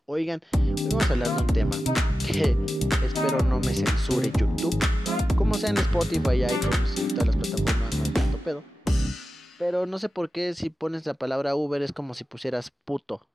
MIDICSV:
0, 0, Header, 1, 6, 480
1, 0, Start_track
1, 0, Key_signature, -3, "minor"
1, 0, Tempo, 476190
1, 540, Time_signature, 4, 2, 24, 8
1, 10566, End_track
2, 0, Start_track
2, 0, Title_t, "Horn section"
2, 0, Program_c, 0, 61
2, 1258, Note_on_c, 0, 65, 85
2, 1434, Note_off_c, 0, 65, 0
2, 1874, Note_on_c, 0, 63, 82
2, 1942, Note_off_c, 0, 63, 0
2, 1976, Note_on_c, 0, 63, 69
2, 2064, Note_off_c, 0, 63, 0
2, 3180, Note_on_c, 0, 63, 86
2, 3555, Note_off_c, 0, 63, 0
2, 5101, Note_on_c, 0, 65, 86
2, 5276, Note_off_c, 0, 65, 0
2, 6538, Note_on_c, 0, 62, 85
2, 6625, Note_off_c, 0, 62, 0
2, 6677, Note_on_c, 0, 62, 74
2, 6744, Note_off_c, 0, 62, 0
2, 10566, End_track
3, 0, Start_track
3, 0, Title_t, "Tine electric piano"
3, 0, Program_c, 1, 4
3, 532, Note_on_c, 1, 51, 85
3, 536, Note_on_c, 1, 58, 79
3, 540, Note_on_c, 1, 60, 80
3, 543, Note_on_c, 1, 62, 76
3, 548, Note_on_c, 1, 67, 95
3, 1231, Note_off_c, 1, 51, 0
3, 1233, Note_off_c, 1, 58, 0
3, 1235, Note_off_c, 1, 60, 0
3, 1236, Note_off_c, 1, 62, 0
3, 1239, Note_off_c, 1, 67, 0
3, 1250, Note_on_c, 1, 51, 69
3, 1256, Note_on_c, 1, 58, 62
3, 1259, Note_on_c, 1, 60, 62
3, 1262, Note_on_c, 1, 62, 62
3, 1268, Note_on_c, 1, 67, 73
3, 2430, Note_off_c, 1, 51, 0
3, 2433, Note_off_c, 1, 58, 0
3, 2434, Note_off_c, 1, 60, 0
3, 2436, Note_off_c, 1, 62, 0
3, 2439, Note_off_c, 1, 67, 0
3, 2451, Note_on_c, 1, 51, 78
3, 2456, Note_on_c, 1, 58, 73
3, 2459, Note_on_c, 1, 60, 71
3, 2464, Note_on_c, 1, 62, 72
3, 2467, Note_on_c, 1, 67, 86
3, 3151, Note_off_c, 1, 51, 0
3, 3153, Note_off_c, 1, 58, 0
3, 3155, Note_off_c, 1, 60, 0
3, 3157, Note_off_c, 1, 62, 0
3, 3158, Note_off_c, 1, 67, 0
3, 3171, Note_on_c, 1, 51, 68
3, 3174, Note_on_c, 1, 58, 62
3, 3180, Note_on_c, 1, 60, 63
3, 3183, Note_on_c, 1, 74, 62
3, 3187, Note_on_c, 1, 67, 75
3, 4350, Note_off_c, 1, 51, 0
3, 4352, Note_off_c, 1, 58, 0
3, 4355, Note_off_c, 1, 60, 0
3, 4357, Note_off_c, 1, 74, 0
3, 4359, Note_off_c, 1, 67, 0
3, 4370, Note_on_c, 1, 53, 91
3, 4374, Note_on_c, 1, 56, 83
3, 4379, Note_on_c, 1, 60, 83
3, 4382, Note_on_c, 1, 63, 83
3, 4387, Note_on_c, 1, 68, 98
3, 5070, Note_off_c, 1, 53, 0
3, 5072, Note_off_c, 1, 56, 0
3, 5074, Note_off_c, 1, 60, 0
3, 5076, Note_off_c, 1, 63, 0
3, 5078, Note_off_c, 1, 68, 0
3, 5094, Note_on_c, 1, 53, 72
3, 5097, Note_on_c, 1, 56, 66
3, 5102, Note_on_c, 1, 60, 65
3, 5105, Note_on_c, 1, 63, 66
3, 5109, Note_on_c, 1, 68, 79
3, 6272, Note_off_c, 1, 53, 0
3, 6273, Note_off_c, 1, 56, 0
3, 6276, Note_off_c, 1, 60, 0
3, 6278, Note_off_c, 1, 63, 0
3, 6279, Note_off_c, 1, 68, 0
3, 6292, Note_on_c, 1, 53, 83
3, 6296, Note_on_c, 1, 55, 76
3, 6300, Note_on_c, 1, 60, 73
3, 6304, Note_on_c, 1, 62, 75
3, 6309, Note_on_c, 1, 67, 91
3, 6991, Note_off_c, 1, 53, 0
3, 6993, Note_off_c, 1, 55, 0
3, 6995, Note_off_c, 1, 60, 0
3, 6997, Note_off_c, 1, 62, 0
3, 7000, Note_off_c, 1, 67, 0
3, 7013, Note_on_c, 1, 53, 70
3, 7017, Note_on_c, 1, 55, 67
3, 7022, Note_on_c, 1, 60, 67
3, 7027, Note_on_c, 1, 62, 67
3, 7029, Note_on_c, 1, 67, 79
3, 8192, Note_off_c, 1, 53, 0
3, 8194, Note_off_c, 1, 55, 0
3, 8196, Note_off_c, 1, 60, 0
3, 8198, Note_off_c, 1, 62, 0
3, 8200, Note_off_c, 1, 67, 0
3, 8210, Note_on_c, 1, 51, 80
3, 8216, Note_on_c, 1, 58, 76
3, 8222, Note_on_c, 1, 60, 77
3, 8227, Note_on_c, 1, 62, 74
3, 8233, Note_on_c, 1, 67, 89
3, 8360, Note_off_c, 1, 51, 0
3, 8363, Note_off_c, 1, 58, 0
3, 8366, Note_off_c, 1, 60, 0
3, 8369, Note_off_c, 1, 62, 0
3, 8372, Note_off_c, 1, 67, 0
3, 8931, Note_on_c, 1, 51, 80
3, 8937, Note_on_c, 1, 58, 75
3, 8944, Note_on_c, 1, 60, 76
3, 8949, Note_on_c, 1, 62, 75
3, 8955, Note_on_c, 1, 67, 90
3, 9119, Note_off_c, 1, 51, 0
3, 9122, Note_off_c, 1, 58, 0
3, 9127, Note_off_c, 1, 60, 0
3, 9129, Note_off_c, 1, 62, 0
3, 9132, Note_off_c, 1, 67, 0
3, 10566, End_track
4, 0, Start_track
4, 0, Title_t, "Fingered electric bass"
4, 0, Program_c, 2, 33
4, 539, Note_on_c, 2, 36, 87
4, 622, Note_off_c, 2, 36, 0
4, 672, Note_on_c, 2, 43, 81
4, 738, Note_off_c, 2, 43, 0
4, 912, Note_on_c, 2, 36, 81
4, 978, Note_off_c, 2, 36, 0
4, 1630, Note_on_c, 2, 36, 75
4, 1697, Note_off_c, 2, 36, 0
4, 1870, Note_on_c, 2, 48, 74
4, 1937, Note_off_c, 2, 48, 0
4, 2111, Note_on_c, 2, 36, 86
4, 2249, Note_off_c, 2, 36, 0
4, 2352, Note_on_c, 2, 43, 82
4, 2418, Note_off_c, 2, 43, 0
4, 2460, Note_on_c, 2, 36, 92
4, 2543, Note_off_c, 2, 36, 0
4, 2593, Note_on_c, 2, 43, 78
4, 2659, Note_off_c, 2, 43, 0
4, 2833, Note_on_c, 2, 36, 82
4, 2899, Note_off_c, 2, 36, 0
4, 3554, Note_on_c, 2, 43, 86
4, 3619, Note_off_c, 2, 43, 0
4, 3660, Note_on_c, 2, 36, 90
4, 3743, Note_off_c, 2, 36, 0
4, 3794, Note_on_c, 2, 43, 91
4, 3859, Note_off_c, 2, 43, 0
4, 4138, Note_on_c, 2, 48, 96
4, 4297, Note_off_c, 2, 48, 0
4, 4380, Note_on_c, 2, 32, 96
4, 4463, Note_off_c, 2, 32, 0
4, 4513, Note_on_c, 2, 39, 82
4, 4579, Note_off_c, 2, 39, 0
4, 4755, Note_on_c, 2, 32, 86
4, 4820, Note_off_c, 2, 32, 0
4, 5473, Note_on_c, 2, 32, 79
4, 5539, Note_off_c, 2, 32, 0
4, 5715, Note_on_c, 2, 44, 79
4, 5780, Note_off_c, 2, 44, 0
4, 5953, Note_on_c, 2, 32, 87
4, 6090, Note_off_c, 2, 32, 0
4, 6193, Note_on_c, 2, 39, 83
4, 6259, Note_off_c, 2, 39, 0
4, 6301, Note_on_c, 2, 31, 96
4, 6383, Note_off_c, 2, 31, 0
4, 6434, Note_on_c, 2, 38, 82
4, 6499, Note_off_c, 2, 38, 0
4, 6676, Note_on_c, 2, 31, 84
4, 6740, Note_off_c, 2, 31, 0
4, 7395, Note_on_c, 2, 38, 88
4, 7460, Note_off_c, 2, 38, 0
4, 7635, Note_on_c, 2, 31, 88
4, 7700, Note_off_c, 2, 31, 0
4, 7982, Note_on_c, 2, 38, 94
4, 8140, Note_off_c, 2, 38, 0
4, 8221, Note_on_c, 2, 36, 91
4, 8366, Note_off_c, 2, 36, 0
4, 8939, Note_on_c, 2, 36, 90
4, 9163, Note_off_c, 2, 36, 0
4, 10566, End_track
5, 0, Start_track
5, 0, Title_t, "Muted fingered electric bass strokes"
5, 1499, Note_on_c, 9, 29, 40
5, 1600, Note_off_c, 9, 29, 0
5, 5340, Note_on_c, 9, 29, 43
5, 5441, Note_off_c, 9, 29, 0
5, 10566, End_track
6, 0, Start_track
6, 0, Title_t, "Drums"
6, 539, Note_on_c, 9, 42, 51
6, 540, Note_on_c, 9, 36, 106
6, 639, Note_off_c, 9, 42, 0
6, 641, Note_off_c, 9, 36, 0
6, 671, Note_on_c, 9, 54, 26
6, 772, Note_off_c, 9, 54, 0
6, 779, Note_on_c, 9, 46, 94
6, 787, Note_on_c, 9, 54, 76
6, 880, Note_off_c, 9, 46, 0
6, 888, Note_off_c, 9, 54, 0
6, 913, Note_on_c, 9, 42, 63
6, 914, Note_on_c, 9, 54, 36
6, 1014, Note_off_c, 9, 42, 0
6, 1015, Note_off_c, 9, 54, 0
6, 1019, Note_on_c, 9, 42, 50
6, 1020, Note_on_c, 9, 36, 110
6, 1020, Note_on_c, 9, 39, 115
6, 1119, Note_off_c, 9, 42, 0
6, 1120, Note_off_c, 9, 39, 0
6, 1121, Note_off_c, 9, 36, 0
6, 1258, Note_on_c, 9, 54, 90
6, 1260, Note_on_c, 9, 46, 98
6, 1359, Note_off_c, 9, 54, 0
6, 1361, Note_off_c, 9, 46, 0
6, 1394, Note_on_c, 9, 42, 63
6, 1395, Note_on_c, 9, 36, 58
6, 1495, Note_off_c, 9, 36, 0
6, 1495, Note_off_c, 9, 42, 0
6, 1499, Note_on_c, 9, 42, 51
6, 1500, Note_on_c, 9, 36, 108
6, 1599, Note_off_c, 9, 42, 0
6, 1601, Note_off_c, 9, 36, 0
6, 1637, Note_on_c, 9, 54, 25
6, 1738, Note_off_c, 9, 54, 0
6, 1738, Note_on_c, 9, 46, 98
6, 1739, Note_on_c, 9, 54, 77
6, 1839, Note_off_c, 9, 46, 0
6, 1840, Note_off_c, 9, 54, 0
6, 1865, Note_on_c, 9, 54, 33
6, 1875, Note_on_c, 9, 42, 64
6, 1966, Note_off_c, 9, 54, 0
6, 1976, Note_off_c, 9, 42, 0
6, 1980, Note_on_c, 9, 36, 108
6, 1980, Note_on_c, 9, 42, 52
6, 1981, Note_on_c, 9, 39, 115
6, 2081, Note_off_c, 9, 36, 0
6, 2081, Note_off_c, 9, 42, 0
6, 2082, Note_off_c, 9, 39, 0
6, 2217, Note_on_c, 9, 54, 79
6, 2219, Note_on_c, 9, 46, 97
6, 2318, Note_off_c, 9, 54, 0
6, 2320, Note_off_c, 9, 46, 0
6, 2354, Note_on_c, 9, 42, 64
6, 2359, Note_on_c, 9, 54, 40
6, 2455, Note_off_c, 9, 42, 0
6, 2460, Note_off_c, 9, 54, 0
6, 2460, Note_on_c, 9, 42, 49
6, 2461, Note_on_c, 9, 36, 115
6, 2561, Note_off_c, 9, 36, 0
6, 2561, Note_off_c, 9, 42, 0
6, 2589, Note_on_c, 9, 54, 27
6, 2690, Note_off_c, 9, 54, 0
6, 2701, Note_on_c, 9, 46, 101
6, 2701, Note_on_c, 9, 54, 86
6, 2801, Note_off_c, 9, 54, 0
6, 2802, Note_off_c, 9, 46, 0
6, 2834, Note_on_c, 9, 54, 39
6, 2836, Note_on_c, 9, 42, 63
6, 2935, Note_off_c, 9, 54, 0
6, 2937, Note_off_c, 9, 42, 0
6, 2941, Note_on_c, 9, 36, 120
6, 2941, Note_on_c, 9, 42, 49
6, 2942, Note_on_c, 9, 39, 120
6, 3042, Note_off_c, 9, 36, 0
6, 3042, Note_off_c, 9, 42, 0
6, 3043, Note_off_c, 9, 39, 0
6, 3180, Note_on_c, 9, 54, 93
6, 3181, Note_on_c, 9, 46, 103
6, 3281, Note_off_c, 9, 54, 0
6, 3282, Note_off_c, 9, 46, 0
6, 3312, Note_on_c, 9, 54, 39
6, 3315, Note_on_c, 9, 42, 64
6, 3412, Note_off_c, 9, 54, 0
6, 3416, Note_off_c, 9, 42, 0
6, 3421, Note_on_c, 9, 36, 115
6, 3421, Note_on_c, 9, 42, 49
6, 3429, Note_on_c, 9, 54, 52
6, 3522, Note_off_c, 9, 36, 0
6, 3522, Note_off_c, 9, 42, 0
6, 3530, Note_off_c, 9, 54, 0
6, 3557, Note_on_c, 9, 54, 26
6, 3658, Note_off_c, 9, 54, 0
6, 3661, Note_on_c, 9, 54, 82
6, 3662, Note_on_c, 9, 46, 104
6, 3762, Note_off_c, 9, 54, 0
6, 3763, Note_off_c, 9, 46, 0
6, 3796, Note_on_c, 9, 42, 61
6, 3798, Note_on_c, 9, 54, 39
6, 3897, Note_off_c, 9, 42, 0
6, 3899, Note_off_c, 9, 54, 0
6, 3901, Note_on_c, 9, 42, 50
6, 3902, Note_on_c, 9, 36, 112
6, 3902, Note_on_c, 9, 39, 117
6, 4002, Note_off_c, 9, 42, 0
6, 4003, Note_off_c, 9, 36, 0
6, 4003, Note_off_c, 9, 39, 0
6, 4137, Note_on_c, 9, 54, 88
6, 4140, Note_on_c, 9, 46, 106
6, 4238, Note_off_c, 9, 54, 0
6, 4241, Note_off_c, 9, 46, 0
6, 4270, Note_on_c, 9, 54, 41
6, 4274, Note_on_c, 9, 42, 62
6, 4370, Note_off_c, 9, 54, 0
6, 4375, Note_off_c, 9, 42, 0
6, 4379, Note_on_c, 9, 42, 50
6, 4381, Note_on_c, 9, 36, 117
6, 4383, Note_on_c, 9, 54, 53
6, 4480, Note_off_c, 9, 42, 0
6, 4482, Note_off_c, 9, 36, 0
6, 4484, Note_off_c, 9, 54, 0
6, 4511, Note_on_c, 9, 54, 23
6, 4612, Note_off_c, 9, 54, 0
6, 4620, Note_on_c, 9, 46, 103
6, 4628, Note_on_c, 9, 54, 94
6, 4720, Note_off_c, 9, 46, 0
6, 4728, Note_off_c, 9, 54, 0
6, 4754, Note_on_c, 9, 42, 62
6, 4759, Note_on_c, 9, 54, 39
6, 4855, Note_off_c, 9, 42, 0
6, 4860, Note_off_c, 9, 54, 0
6, 4860, Note_on_c, 9, 42, 50
6, 4861, Note_on_c, 9, 36, 120
6, 4861, Note_on_c, 9, 39, 118
6, 4961, Note_off_c, 9, 42, 0
6, 4962, Note_off_c, 9, 36, 0
6, 4962, Note_off_c, 9, 39, 0
6, 4999, Note_on_c, 9, 54, 25
6, 5097, Note_off_c, 9, 54, 0
6, 5097, Note_on_c, 9, 54, 97
6, 5099, Note_on_c, 9, 46, 111
6, 5198, Note_off_c, 9, 54, 0
6, 5200, Note_off_c, 9, 46, 0
6, 5233, Note_on_c, 9, 42, 62
6, 5235, Note_on_c, 9, 36, 63
6, 5246, Note_on_c, 9, 54, 41
6, 5334, Note_off_c, 9, 42, 0
6, 5336, Note_off_c, 9, 36, 0
6, 5340, Note_on_c, 9, 42, 48
6, 5341, Note_on_c, 9, 36, 120
6, 5347, Note_off_c, 9, 54, 0
6, 5347, Note_on_c, 9, 54, 51
6, 5441, Note_off_c, 9, 42, 0
6, 5442, Note_off_c, 9, 36, 0
6, 5448, Note_off_c, 9, 54, 0
6, 5481, Note_on_c, 9, 54, 25
6, 5579, Note_on_c, 9, 46, 105
6, 5581, Note_off_c, 9, 54, 0
6, 5586, Note_on_c, 9, 54, 87
6, 5680, Note_off_c, 9, 46, 0
6, 5687, Note_off_c, 9, 54, 0
6, 5713, Note_on_c, 9, 42, 61
6, 5718, Note_on_c, 9, 54, 36
6, 5814, Note_off_c, 9, 42, 0
6, 5817, Note_on_c, 9, 42, 48
6, 5818, Note_on_c, 9, 39, 120
6, 5819, Note_off_c, 9, 54, 0
6, 5821, Note_on_c, 9, 36, 119
6, 5918, Note_off_c, 9, 42, 0
6, 5919, Note_off_c, 9, 39, 0
6, 5922, Note_off_c, 9, 36, 0
6, 5957, Note_on_c, 9, 54, 26
6, 6052, Note_off_c, 9, 54, 0
6, 6052, Note_on_c, 9, 54, 96
6, 6058, Note_on_c, 9, 46, 108
6, 6153, Note_off_c, 9, 54, 0
6, 6158, Note_off_c, 9, 46, 0
6, 6191, Note_on_c, 9, 54, 43
6, 6192, Note_on_c, 9, 42, 62
6, 6292, Note_off_c, 9, 54, 0
6, 6293, Note_off_c, 9, 42, 0
6, 6299, Note_on_c, 9, 42, 49
6, 6301, Note_on_c, 9, 36, 116
6, 6310, Note_on_c, 9, 54, 56
6, 6400, Note_off_c, 9, 42, 0
6, 6402, Note_off_c, 9, 36, 0
6, 6411, Note_off_c, 9, 54, 0
6, 6438, Note_on_c, 9, 54, 24
6, 6539, Note_off_c, 9, 54, 0
6, 6539, Note_on_c, 9, 46, 102
6, 6543, Note_on_c, 9, 54, 94
6, 6640, Note_off_c, 9, 46, 0
6, 6644, Note_off_c, 9, 54, 0
6, 6674, Note_on_c, 9, 42, 61
6, 6675, Note_on_c, 9, 39, 36
6, 6676, Note_on_c, 9, 54, 40
6, 6775, Note_off_c, 9, 42, 0
6, 6776, Note_off_c, 9, 39, 0
6, 6777, Note_off_c, 9, 54, 0
6, 6781, Note_on_c, 9, 42, 49
6, 6782, Note_on_c, 9, 36, 122
6, 6782, Note_on_c, 9, 39, 115
6, 6783, Note_on_c, 9, 54, 53
6, 6882, Note_off_c, 9, 36, 0
6, 6882, Note_off_c, 9, 42, 0
6, 6883, Note_off_c, 9, 39, 0
6, 6884, Note_off_c, 9, 54, 0
6, 6902, Note_on_c, 9, 54, 25
6, 7003, Note_off_c, 9, 54, 0
6, 7020, Note_on_c, 9, 46, 111
6, 7027, Note_on_c, 9, 54, 97
6, 7120, Note_off_c, 9, 46, 0
6, 7128, Note_off_c, 9, 54, 0
6, 7153, Note_on_c, 9, 42, 60
6, 7153, Note_on_c, 9, 54, 40
6, 7253, Note_off_c, 9, 42, 0
6, 7254, Note_off_c, 9, 54, 0
6, 7256, Note_on_c, 9, 54, 46
6, 7260, Note_on_c, 9, 42, 49
6, 7261, Note_on_c, 9, 36, 120
6, 7357, Note_off_c, 9, 54, 0
6, 7360, Note_off_c, 9, 42, 0
6, 7362, Note_off_c, 9, 36, 0
6, 7399, Note_on_c, 9, 54, 28
6, 7500, Note_off_c, 9, 54, 0
6, 7500, Note_on_c, 9, 46, 108
6, 7508, Note_on_c, 9, 54, 89
6, 7601, Note_off_c, 9, 46, 0
6, 7609, Note_off_c, 9, 54, 0
6, 7631, Note_on_c, 9, 54, 41
6, 7634, Note_on_c, 9, 42, 58
6, 7731, Note_off_c, 9, 54, 0
6, 7735, Note_off_c, 9, 42, 0
6, 7740, Note_on_c, 9, 42, 48
6, 7741, Note_on_c, 9, 39, 114
6, 7742, Note_on_c, 9, 36, 115
6, 7841, Note_off_c, 9, 42, 0
6, 7842, Note_off_c, 9, 39, 0
6, 7843, Note_off_c, 9, 36, 0
6, 7874, Note_on_c, 9, 54, 27
6, 7975, Note_off_c, 9, 54, 0
6, 7978, Note_on_c, 9, 54, 96
6, 7980, Note_on_c, 9, 46, 108
6, 8079, Note_off_c, 9, 54, 0
6, 8081, Note_off_c, 9, 46, 0
6, 8116, Note_on_c, 9, 42, 61
6, 8120, Note_on_c, 9, 54, 44
6, 8217, Note_off_c, 9, 42, 0
6, 8220, Note_on_c, 9, 38, 86
6, 8221, Note_off_c, 9, 54, 0
6, 8222, Note_on_c, 9, 36, 114
6, 8321, Note_off_c, 9, 38, 0
6, 8322, Note_off_c, 9, 36, 0
6, 8940, Note_on_c, 9, 49, 88
6, 8941, Note_on_c, 9, 36, 108
6, 9041, Note_off_c, 9, 49, 0
6, 9042, Note_off_c, 9, 36, 0
6, 10566, End_track
0, 0, End_of_file